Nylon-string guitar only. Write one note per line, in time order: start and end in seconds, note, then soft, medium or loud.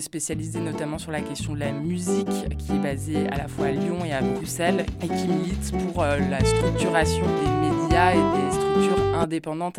0.54 0.68 A3 medium
0.54 0.68 C#4 medium
0.54 0.68 E4 soft
0.54 0.69 A4 medium
0.73 0.87 A3 medium
0.73 0.87 C#4 soft
0.73 0.87 E4 medium
0.73 0.88 A4 medium
1.17 1.31 A3 medium
1.17 1.32 C#4 medium
1.17 1.32 E4 medium
1.17 1.32 A4 medium
1.64 1.77 A3 medium
1.64 1.77 C#4 soft
1.64 1.78 E4 medium
1.64 1.78 A4 medium
2.06 2.19 G3 medium
2.06 2.20 B3 soft
2.06 2.20 D4 medium
2.06 2.21 G4 medium
2.26 2.39 G3 medium
2.26 2.39 B3 soft
2.26 2.39 D4 medium
2.26 2.40 G4 medium
2.69 2.83 G3 medium
2.69 2.83 B3 medium
2.69 2.83 D4 medium
2.69 2.84 G4 medium
3.14 3.28 G3 medium
3.14 3.28 B3 medium
3.14 3.29 D4 medium
3.14 3.29 G4 medium
3.58 3.71 G3 medium
3.58 3.71 B3 medium
3.58 3.71 E4 medium
3.58 3.72 G4 medium
3.76 3.90 G3 medium
3.76 3.90 B3 soft
3.76 3.90 E4 medium
3.76 3.91 G4 medium
4.20 4.34 G3 medium
4.20 4.35 B3 medium
4.20 4.35 E4 soft
4.20 4.35 G4 medium
4.65 4.80 G3 medium
4.65 4.80 B3 medium
4.65 4.80 E4 medium
4.65 4.81 G4 medium
5.08 5.22 F#3 medium
5.08 5.22 A3 soft
5.08 5.23 C#4 medium
5.08 5.23 F#4 medium
5.28 5.41 F#3 medium
5.28 5.42 A3 medium
5.28 5.42 C#4 medium
5.28 5.42 F#4 medium
5.72 5.86 F#3 medium
5.72 5.86 A3 medium
5.72 5.87 C#4 medium
5.72 5.87 F#4 medium
6.18 6.32 F#3 medium
6.18 6.32 A3 medium
6.18 6.32 C#4 soft
6.18 6.32 F#4 medium
6.60 6.73 E3 medium
6.60 6.74 A3 medium
6.60 6.74 C#4 medium
6.60 6.74 E4 medium
6.79 6.93 E3 medium
6.79 6.93 A3 medium
6.79 6.93 C#4 medium
6.79 6.94 E4 medium
7.24 7.38 E3 medium
7.24 7.38 A3 medium
7.24 7.38 C#4 medium
7.24 7.39 E4 medium
7.69 7.83 E3 medium
7.69 7.83 A3 medium
7.69 7.84 C#4 medium
7.69 7.84 E4 medium
8.11 8.25 G3 medium
8.11 8.26 B3 soft
8.11 8.26 D4 medium
8.11 8.26 G4 medium
8.31 8.45 G3 medium
8.31 8.45 B3 medium
8.31 8.45 D4 medium
8.31 8.45 G4 medium
8.75 8.89 G3 medium
8.75 8.89 B3 medium
8.75 8.89 D4 medium
8.75 8.90 G4 medium
9.20 9.24 G3 medium